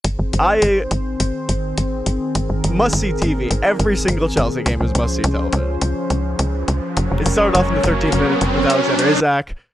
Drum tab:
HH |xxxxxxxx|xxxxxxxx|xxxxxxxx|xxxxxxxx|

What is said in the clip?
I must see TV. Every single Chelsea game is must see television. It started off in the 13th minute with Alexander Isak.